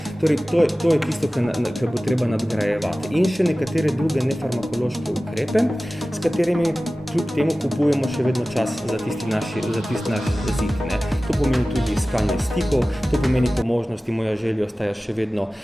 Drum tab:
CC |----------------|----------------|----------------|----------------|
HH |x-xxx-xxx-xxx-xx|x-xxx-xxx-xxx-xx|x-xxx-xxx-xxx-xx|x-xxx-xxx-xxx-xx|
TB |----------------|----------------|----------------|----------------|
CP |----------------|----------------|----------------|----------------|
SD |----------------|----------------|----------------|----------------|
T2 |----------------|----------------|----------------|----------------|
BD |----------------|----------------|----------------|----------------|

CC |----------------|----------------|x---------------|----------------|
HH |x-xxx-xxx-xxx-xx|x-xxx-xxx-xxx-xx|x-oxx-oxxxoxx-ox|x-oxx-oxx-oxx-ox|
TB |----------------|----------------|x-x-x-x-x-x-x---|x-x-x-x-x-x-x-x-|
CP |----------------|----------------|------------x---|------------x---|
SD |----------------|----------------|----o-------o--o|----o----oooo---|
T2 |----------------|----------------|--o-------o-----|--o-------o-----|
BD |----------------|----------------|o---o---o-o-o---|o---o---o-o-o---|